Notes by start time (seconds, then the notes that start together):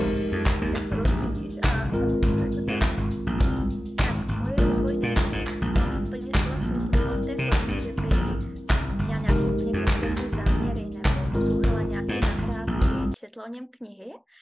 Already playing: G#3 D#4 G4 A#4
0.03 closed hi-hat
0.17 closed hi-hat
0.32 F2, closed hi-hat
0.46 kick, snare, clap
0.62 D#2, closed hi-hat
0.75 clap, closed hi-hat
0.91 G#1, closed hi-hat
1.05 A#1, kick, closed hi-hat
1.20 closed hi-hat
1.35 closed hi-hat
1.50 closed hi-hat
1.64 C2, kick, snare, clap
1.80 closed hi-hat
1.92 G#1 G#3 C4 F4 A#4, closed hi-hat
2.08 closed hi-hat
2.23 G#1, kick, closed hi-hat
2.38 closed hi-hat
2.52 closed hi-hat
2.68 G#2, closed hi-hat
2.82 kick, snare, clap
2.97 G#1, closed hi-hat
3.11 closed hi-hat
3.27 A#1, closed hi-hat
3.41 C2, kick, closed hi-hat
3.56 closed hi-hat
3.70 closed hi-hat
3.85 closed hi-hat
3.99 G#1, kick, snare, clap
4.15 closed hi-hat
4.28 G#1, closed hi-hat
4.44 closed hi-hat
4.57 A#1 G#3 D4 F4 A#4, kick, closed hi-hat
4.73 closed hi-hat
4.87 closed hi-hat
5.03 A#2, closed hi-hat
5.17 kick, snare, clap
5.32 G#2, closed hi-hat
5.46 clap, closed hi-hat
5.62 A#1, closed hi-hat
5.76 C2, kick, closed hi-hat
5.91 closed hi-hat
6.05 closed hi-hat
6.21 closed hi-hat
6.34 D2, kick, snare, clap
6.51 closed hi-hat
6.64 A#1, closed hi-hat
6.79 closed hi-hat
6.93 C2 G3 C4 E4 A#4, kick, closed hi-hat
7.09 closed hi-hat
7.22 closed hi-hat
7.39 C3, closed hi-hat
7.52 kick, snare, clap
7.68 G2, closed hi-hat
7.81 closed hi-hat
7.97 G1, closed hi-hat
8.11 A#1, kick, closed hi-hat
8.26 closed hi-hat
8.40 closed hi-hat
8.56 closed hi-hat
8.70 C2, kick, snare, clap
8.86 closed hi-hat
8.99 G1, open hi-hat
9.15 closed hi-hat
9.28 F1 G#3 D#4 G4 A#4, kick, closed hi-hat
9.44 closed hi-hat
9.58 closed hi-hat
9.73 F2, closed hi-hat
9.87 kick, snare, clap
10.03 D#2, closed hi-hat
10.17 clap, closed hi-hat
10.32 G#1, closed hi-hat
10.46 A#1, kick, closed hi-hat
10.62 closed hi-hat
10.76 closed hi-hat
10.91 closed hi-hat
11.05 C2, kick, snare, clap
11.21 closed hi-hat
11.34 G#1 G#3 C4 F4 A#4, closed hi-hat
11.50 closed hi-hat
11.64 G#1, kick, closed hi-hat
11.79 closed hi-hat
11.93 closed hi-hat
12.09 G#2, closed hi-hat
12.23 kick, snare, clap
12.38 G#1, closed hi-hat
12.52 closed hi-hat
12.67 A#1, closed hi-hat
12.82 C2, kick, closed hi-hat
12.97 closed hi-hat
13.11 closed hi-hat